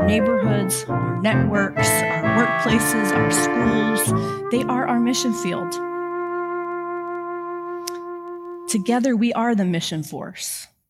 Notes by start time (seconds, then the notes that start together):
Already playing: F2 D#5
0.00 F2 D#3 F3 A3 C4 F4
0.19 C5
0.42 C2 C3 D#3 A3 C4 F4 A4
0.87 A#1 A#2 C3 F3 A#3 F4
1.31 F1 F2 C3 F3 A#3 F4 C5
1.54 D3 D5
1.75 A1 A2 D3 E3 F3 A3 F4 A4 E5
2.21 A1 A2 C#3 E3 G3 A3 E4 G4 C#5 E5
2.66 D2 D3 F3 A3 F4 A4 D5
3.13 A1 A2 D3 F3 A3 F4 A4
3.37 F4
3.59 D2 D3 F3 A3 F4 G4
3.84 A4
4.06 A1 A2 C#3 G3 A3 E4 G4
4.53 D2 A3 D4 F4